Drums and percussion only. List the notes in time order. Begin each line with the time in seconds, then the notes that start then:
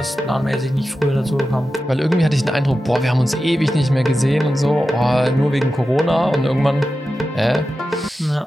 0.18 cross-stick
0.29 high conga
0.42 high conga
0.53 cross-stick
0.77 high conga
1.02 cross-stick
1.15 high conga
1.25 high conga, low conga
1.39 cross-stick
1.50 high conga
1.74 cross-stick
2.12 cross-stick
2.23 high conga, low conga
2.35 high conga
2.47 cross-stick
2.71 high conga, low conga
2.95 cross-stick
3.20 high conga
3.33 cross-stick, low conga
3.57 high conga
3.68 cross-stick
3.82 low conga
4.06 cross-stick
4.17 high conga
4.31 high conga
4.40 cross-stick
4.65 high conga
4.89 cross-stick
5.02 high conga
5.12 high conga, low conga
5.26 cross-stick
5.37 high conga
5.61 cross-stick
5.99 cross-stick
6.09 high conga, low conga
6.23 high conga
6.34 cross-stick
6.58 high conga, low conga
6.82 cross-stick
7.06 high conga
7.20 cross-stick, low conga
7.45 high conga
7.55 cross-stick
7.69 low conga
7.92 cross-stick
8.04 high conga